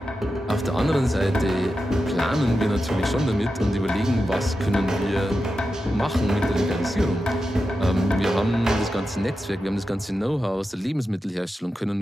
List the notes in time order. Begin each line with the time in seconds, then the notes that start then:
0.08 bombo rim
0.22 bombo low, cowbell, djembe bass
0.35 bombo rim, cowbell, djembe slap
0.50 djembe slap, djembe tone
0.64 cowbell, djembe tone
0.79 bombo low, djembe slap
0.92 bombo rim, cowbell, djembe tone
1.06 bombo rim, djembe slap, djembe tone, djembe bass
1.21 bombo rim, cowbell, djembe tone
1.35 bombo rim, bombo low, cowbell, djembe slap, djembe tone
1.49 bombo rim, djembe slap
1.62 bombo rim, cowbell, djembe slap, djembe tone
1.77 bombo rim, djembe tone
1.90 bombo low, cowbell, djembe tone, djembe bass, shekere
2.05 cowbell, djembe slap, djembe tone
2.19 bombo rim, djembe slap, djembe tone, shekere
2.33 bombo rim, cowbell, djembe tone, shekere
2.46 bombo rim, bombo low, djembe tone
2.61 bombo rim, cowbell, djembe tone
2.75 djembe slap, djembe tone, djembe bass, shekere
2.89 cowbell, djembe slap
3.03 bombo rim, bombo low, cowbell, djembe slap, djembe tone
3.17 djembe tone, shekere
3.32 cowbell, djembe tone
3.46 bombo rim
3.60 bombo low, cowbell, djembe bass, shekere
3.74 cowbell, djembe slap
3.88 bombo rim, djembe slap, djembe tone, shekere
4.02 bombo rim, cowbell, djembe bass, shekere
4.17 bombo rim, bombo low
4.31 bombo rim, cowbell, djembe slap
4.46 djembe slap, djembe tone, djembe bass, shekere
4.60 cowbell, djembe bass
4.73 bombo rim, bombo low, cowbell, djembe slap, shekere
4.88 djembe slap, shekere
5.02 cowbell, djembe tone
5.16 bombo rim, djembe bass
5.30 bombo low, cowbell, djembe bass, shekere
5.44 cowbell, djembe slap
5.58 bombo rim, djembe slap, djembe tone, shekere
5.73 bombo rim, cowbell, shekere
5.86 bombo rim, bombo low
6.00 bombo rim, cowbell
6.14 djembe slap, djembe tone, djembe bass, shekere
6.29 cowbell, djembe slap
6.42 bombo rim, bombo low, cowbell, djembe slap, djembe tone, shekere
6.55 djembe tone, shekere
6.71 cowbell, djembe slap, djembe tone
6.85 bombo rim, djembe tone
6.98 bombo low, cowbell, djembe slap, djembe tone, djembe bass, shekere
7.13 cowbell, djembe slap
7.26 bombo rim, djembe slap, djembe tone, shekere
7.41 cowbell, shekere
7.54 bombo low, djembe slap, djembe tone
7.70 bombo rim, cowbell
7.82 djembe tone, djembe bass, shekere
7.96 cowbell, djembe slap, djembe tone, shekere
8.11 bombo rim, bombo low, cowbell, djembe slap
8.24 djembe slap, shekere
8.39 bombo rim, cowbell, djembe tone
8.54 bombo rim
8.66 bombo low, cowbell, djembe slap, djembe bass, shekere